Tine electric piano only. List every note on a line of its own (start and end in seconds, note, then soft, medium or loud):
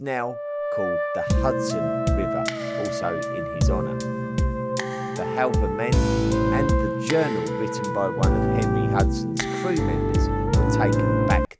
1.27 3.55 C3 soft
1.27 3.57 G3 soft
1.32 3.59 B2 soft
1.32 3.58 A3 soft
1.37 3.60 E4 medium
3.59 5.87 C3 medium
3.59 5.88 G3 soft
3.64 5.91 B2 soft
3.64 5.89 A3 soft
3.69 5.92 G4 medium
5.88 8.17 C3 medium
5.88 8.18 G3 medium
5.93 8.21 B2 soft
5.93 8.19 A3 soft
5.99 8.22 E4 medium
8.19 10.47 C3 medium
8.19 10.49 G3 soft
8.24 10.50 A3 medium
8.24 10.51 B3 soft
8.29 10.53 E4 medium
10.49 11.45 C3 medium
10.49 11.45 G3 soft
10.54 11.45 B2 medium
10.54 11.45 A3 soft
10.60 10.63 C#4 soft
10.66 11.45 D4 medium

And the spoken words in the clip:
now called the Hudson River, also in his honour. The Halve Maen and the journal written by one of Henry Hudson's crew members were taken back